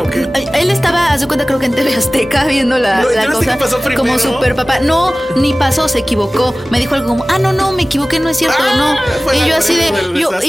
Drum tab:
CC |--------------------------------|--------------------------------|x-------------------------------|--------------------------------|
HH |x-------x-----x-----x-----x-x---|x-------x-----x-----------------|x-----x-x---x---x-----x-----xxxx|x-----x-x---x---------x-x-----x-|
CP |----------------x---------------|--------------------------------|----------------x---------------|------------------------x-------|
SD |----------------o-----------r---|------------r-------------------|----------------o-----------r---|------------------------o---r-o-|
BD |o-------------------o-----------|------o-----o-------------------|o-------------------o-----------|------o-----o-------------o-----|

CC |--------------------------------|--------------------------------|
HH |x-----x-x---x---x-----x-----xxxx|x-----x-x---x---------x-x-----x-|
CP |----------------x---------------|------------------------x-------|
SD |----------------o-----------r---|------------r-----------o---r---|
BD |o-------------------o-----------|------o-----o-------------o-----|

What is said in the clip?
o qué? eh, Él estaba, haz de cuenta, creo que en TV Azteca viendo la, No, la yo no sé cosa. qué pasó primero. Como super papá. No, ni pasó, se equivocó. Me dijo algo como, ah, no, no, me equivoqué, no es cierto, Ah, no. Y yo así de, yo, desastre.